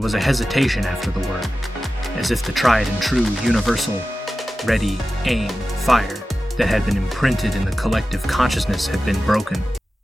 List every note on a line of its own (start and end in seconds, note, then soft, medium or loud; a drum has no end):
0.00 1.41 F#3 medium
0.00 0.09 F4 medium
0.00 1.41 A#4 medium
0.00 1.41 F5 medium
0.00 closed hi-hat medium
0.00 riser medium
0.13 0.41 F#1 medium
0.13 0.40 F#4 medium
0.13 0.19 C#5 medium
0.13 0.40 C#5 medium
0.13 0.40 F5 medium
0.13 0.40 G#5 medium
0.13 0.40 A#5 medium
0.22 0.29 F4 medium
0.22 kick loud
0.22 clap medium
0.22 closed hi-hat medium
0.33 0.42 F5 medium
0.42 0.72 F#1 medium
0.42 0.53 F4 medium
0.42 0.71 F#4 medium
0.42 0.58 A#4 medium
0.42 0.71 C#5 medium
0.42 0.71 F5 medium
0.42 0.71 G#5 medium
0.42 0.71 A#5 medium
0.42 closed hi-hat medium
0.53 0.57 A#4 medium
0.63 0.70 F4 medium
0.63 kick medium
0.63 clap medium
0.63 closed hi-hat medium
0.74 1.12 F#1 loud
0.74 1.12 F#4 loud
0.74 0.80 C#5 loud
0.74 1.12 C#5 medium
0.74 0.80 D#5 medium
0.74 1.12 F5 medium
0.74 1.12 G#5 medium
0.74 1.12 A#5 loud
0.83 0.94 F4 medium
0.83 0.90 D#5 medium
0.83 closed hi-hat medium
0.94 1.00 F5 medium
1.03 1.10 F4 medium
1.03 kick loud
1.03 clap medium
1.03 closed hi-hat medium
1.14 1.42 F#1 medium
1.14 1.42 F#4 medium
1.14 1.23 A#4 medium
1.14 1.42 C#5 medium
1.14 1.20 D#5 medium
1.14 1.42 F5 medium
1.14 1.42 G#5 medium
1.14 1.42 A#5 medium
1.23 1.31 F4 loud
1.23 1.31 D#5 medium
1.23 closed hi-hat medium
1.35 1.43 C#5 loud
1.44 1.52 C#2 medium
1.44 3.85 C#3 medium
1.44 3.85 B3 medium
1.44 1.54 C#4 medium
1.44 3.84 F#4 medium
1.44 1.51 F#4 medium
1.44 1.54 G#4 medium
1.44 1.54 B4 medium
1.44 1.54 D#5 medium
1.44 1.54 F#5 medium
1.44 kick loud
1.44 clap medium
1.44 closed hi-hat medium
1.55 1.61 B4 medium
1.64 1.71 F#4 medium
1.64 clap medium
1.64 closed hi-hat medium
1.75 2.03 C#2 medium
1.75 2.02 C#4 medium
1.75 2.02 G#4 medium
1.75 2.02 B4 medium
1.75 1.81 C#5 medium
1.75 2.02 D#5 medium
1.75 2.02 F#5 medium
1.84 1.91 F#4 medium
1.84 kick loud
1.84 clap medium
1.84 closed hi-hat medium
1.95 2.04 F#5 medium
2.04 2.23 C#2 loud
2.04 2.23 C#4 medium
2.04 2.15 F#4 medium
2.04 2.23 G#4 medium
2.04 2.23 B4 medium
2.04 2.20 D#5 medium
2.04 2.23 D#5 medium
2.04 2.23 F#5 medium
2.04 clap medium
2.04 closed hi-hat medium
2.16 2.19 B4 medium
2.25 2.33 C#2 medium
2.25 2.35 C#4 medium
2.25 2.32 F#4 medium
2.25 2.35 G#4 medium
2.25 2.35 B4 medium
2.25 2.35 D#5 medium
2.25 2.35 F#5 loud
2.25 kick medium
2.25 clap medium
2.25 closed hi-hat medium
2.36 2.42 B4 loud
2.45 2.52 F#4 medium
2.45 clap medium
2.45 closed hi-hat medium
2.56 2.84 C#2 loud
2.56 2.83 C#4 medium
2.56 2.83 G#4 medium
2.56 2.83 B4 medium
2.56 2.62 C#5 medium
2.56 2.83 D#5 medium
2.56 2.83 F#5 medium
2.65 2.73 F#4 medium
2.65 kick loud
2.65 clap medium
2.65 closed hi-hat medium
2.77 2.85 F#5 medium
2.86 3.04 C#2 loud
2.86 3.04 C#4 medium
2.86 2.96 F#4 medium
2.86 3.04 G#4 medium
2.86 3.04 B4 medium
2.86 3.01 D#5 medium
2.86 3.04 D#5 medium
2.86 3.04 F#5 medium
2.86 clap medium
2.86 closed hi-hat medium
2.97 3.00 B4 medium
3.06 3.14 C#2 medium
3.06 3.16 C#4 medium
3.06 3.13 F#4 medium
3.06 3.16 G#4 medium
3.06 3.16 B4 medium
3.06 3.22 D#5 loud
3.06 3.16 D#5 medium
3.06 3.16 F#5 loud
3.06 kick loud
3.06 clap medium
3.06 closed hi-hat medium
3.17 3.23 B4 loud
3.17 clap medium
3.26 3.33 F#4 medium
3.26 clap medium
3.26 closed hi-hat medium
3.37 3.45 C#2 medium
3.37 3.45 C#4 medium
3.37 3.45 G#4 medium
3.37 3.45 B4 medium
3.37 3.43 C#5 medium
3.37 3.45 D#5 medium
3.37 3.45 F#5 medium
3.37 clap medium
3.46 3.55 C#2 loud
3.46 3.57 C#4 medium
3.46 3.54 F#4 medium
3.46 3.57 G#4 medium
3.46 3.57 B4 medium
3.46 3.57 D#5 medium
3.46 3.62 D#5 medium
3.46 3.57 F#5 loud
3.46 kick loud
3.46 clap medium
3.46 closed hi-hat medium
3.58 3.63 B4 loud
3.58 clap medium
3.67 3.74 F#4 medium
3.67 clap loud
3.67 closed hi-hat medium
3.78 3.85 C#2 medium
3.78 3.86 C#4 medium
3.78 3.86 G#4 medium
3.78 3.86 B4 medium
3.78 3.84 C#5 medium
3.78 3.86 D#5 medium
3.78 3.86 F#5 medium
3.78 clap medium
3.87 4.03 D#5 loud
4.07 4.23 D#5 medium
4.28 4.43 D#5 medium
4.28 snare medium
4.39 snare medium
4.48 snare medium
4.59 snare medium
4.68 4.76 F#1 medium
4.68 4.75 F4 medium
4.68 4.79 F#4 medium
4.68 4.79 C#5 medium
4.68 4.79 F5 medium
4.68 4.79 G#5 medium
4.68 4.79 A#5 loud
4.68 kick loud
4.68 closed hi-hat medium
4.68 crash loud
4.79 4.85 A#4 loud
4.88 4.96 F4 medium
4.88 closed hi-hat medium
5.00 5.27 F#1 loud
5.00 5.27 F#4 medium
5.00 5.05 C#5 medium
5.00 5.27 C#5 medium
5.00 5.27 F5 medium
5.00 5.27 G#5 medium
5.00 5.27 A#5 medium
5.00 kick medium
5.09 5.16 F4 medium
5.09 closed hi-hat medium
5.20 5.28 F5 medium
5.29 5.58 F#1 loud
5.29 5.40 F4 medium
5.29 5.58 F#4 medium
5.29 5.58 C#5 medium
5.29 5.45 D#5 medium
5.29 5.58 F5 medium
5.29 5.58 G#5 medium
5.29 5.58 A#5 medium
5.29 kick loud
5.29 closed hi-hat medium
5.40 5.44 A#4 medium
5.49 5.56 F4 medium
5.49 5.65 A#4 medium
5.49 snare loud
5.49 closed hi-hat medium
5.60 5.88 F#1 loud
5.60 5.88 F#4 loud
5.60 5.66 C#5 loud
5.60 5.88 C#5 medium
5.60 5.88 F5 medium
5.60 5.88 G#5 medium
5.60 5.88 A#5 loud
5.69 5.80 F4 medium
5.69 closed hi-hat medium
5.81 5.95 G#4 medium
5.81 5.86 F5 medium
5.90 6.04 F#1 loud
5.90 5.97 F4 medium
5.90 6.06 F#4 loud
5.90 6.06 C#5 medium
5.90 6.06 F5 medium
5.90 6.06 G#5 medium
5.90 6.06 A#5 loud
5.90 closed hi-hat medium
6.01 6.10 A#4 medium
6.10 6.17 F4 loud
6.10 closed hi-hat medium
6.16 closed hi-hat medium
6.21 6.30 C#5 loud
6.30 6.39 F#1 medium
6.30 6.37 F4 medium
6.30 6.41 F#4 loud
6.30 6.46 A#4 loud
6.30 6.41 C#5 medium
6.30 6.41 F5 medium
6.30 6.41 G#5 medium
6.30 6.41 A#5 loud
6.30 kick loud
6.30 closed hi-hat medium
6.42 6.47 A#4 loud
6.51 6.58 F4 medium
6.51 closed hi-hat medium
6.62 6.89 F#1 loud
6.62 6.89 F#4 medium
6.62 6.68 C#5 medium
6.62 6.89 C#5 medium
6.62 6.89 F5 medium
6.62 6.89 G#5 medium
6.62 6.89 A#5 medium
6.62 kick medium
6.71 6.78 F4 medium
6.71 closed hi-hat medium
6.82 6.91 F5 medium
6.91 7.20 F#1 loud
6.91 7.02 F4 medium
6.91 7.20 F#4 medium
6.91 7.07 A#4 medium
6.91 7.20 C#5 medium
6.91 7.20 F5 medium
6.91 7.20 G#5 medium
6.91 7.20 A#5 medium
6.91 kick loud
6.91 closed hi-hat medium
7.02 7.06 A#4 medium
7.11 7.19 F4 medium
7.11 snare loud
7.11 closed hi-hat medium
7.22 7.50 F#1 loud
7.22 7.50 F#4 loud
7.22 7.28 C#5 loud
7.22 7.50 C#5 medium
7.22 7.28 D#5 medium
7.22 7.50 F5 medium
7.22 7.50 G#5 medium
7.22 7.50 A#5 loud
7.32 7.42 F4 medium
7.32 7.39 D#5 medium
7.32 closed hi-hat medium
7.43 7.49 F5 medium
7.52 7.66 F#1 medium
7.52 7.59 F4 medium
7.52 7.68 F#4 loud
7.52 7.68 C#5 medium
7.52 7.68 F5 medium
7.52 7.68 G#5 medium
7.52 7.68 A#5 loud
7.52 closed hi-hat medium
7.63 7.72 A#4 medium
7.63 7.69 D#5 medium
7.63 kick medium
7.72 7.79 F4 loud
7.72 7.79 D#5 medium
7.72 kick loud
7.72 closed hi-hat medium
7.78 closed hi-hat medium
7.84 7.92 C#5 loud
7.92 8.01 C#2 loud
7.92 8.03 C#4 medium
7.92 8.00 F#4 medium
7.92 8.03 G#4 medium
7.92 8.03 B4 medium
7.92 8.03 D#5 medium
7.92 8.03 F#5 loud
7.92 kick loud
7.92 closed hi-hat medium
8.04 8.09 B4 loud
8.13 8.20 F#4 medium
8.13 closed hi-hat medium
8.24 8.52 C#2 loud
8.24 8.51 C#4 medium
8.24 8.51 G#4 medium
8.24 8.51 B4 medium
8.24 8.30 C#5 medium
8.24 8.51 D#5 medium
8.24 8.51 F#5 medium
8.24 kick medium
8.33 8.40 F#4 medium
8.33 closed hi-hat medium
8.44 8.53 F#5 medium
8.53 8.83 C#2 loud
8.53 8.82 C#4 medium
8.53 8.64 F#4 medium
8.53 8.82 G#4 medium
8.53 8.82 B4 medium
8.53 8.82 D#5 medium
8.53 8.69 D#5 loud
8.53 8.82 F#5 medium
8.53 kick loud
8.53 closed hi-hat medium
8.65 8.68 B4 medium
8.74 8.81 F#4 medium
8.74 8.89 A#4 medium
8.74 snare loud
8.74 closed hi-hat medium
8.85 9.12 C#2 loud
8.85 9.12 C#4 loud
8.85 9.12 G#4 medium
8.85 9.12 B4 medium
8.85 8.91 C#5 loud
8.85 9.12 D#5 loud
8.85 9.12 F#5 loud
8.94 9.04 F#4 medium
8.94 closed hi-hat medium
9.05 9.20 G#4 loud
9.05 9.11 F#5 medium
9.14 9.28 C#2 loud
9.14 9.30 C#4 loud
9.14 9.21 F#4 medium
9.14 9.30 G#4 medium
9.14 9.30 B4 medium
9.14 9.30 D#5 medium
9.14 9.30 A#5 loud
9.14 closed hi-hat medium
9.25 9.34 B4 medium
9.34 9.42 F#4 loud
9.34 closed hi-hat soft
9.40 closed hi-hat medium
9.46 9.54 C#5 loud
9.55 9.63 C#2 medium
9.55 9.65 C#4 medium
9.55 9.62 F#4 medium
9.55 9.65 G#4 medium
9.55 9.70 A#4 medium
9.55 9.65 B4 medium
9.55 9.65 D#5 medium
9.55 9.65 F#5 loud
9.55 kick loud
9.55 closed hi-hat medium
9.66 9.72 B4 loud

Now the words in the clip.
was a hesitation after the word, as if the tried and true universal ready, aim, fire that had been imprinted in the collective consciousness had been broken,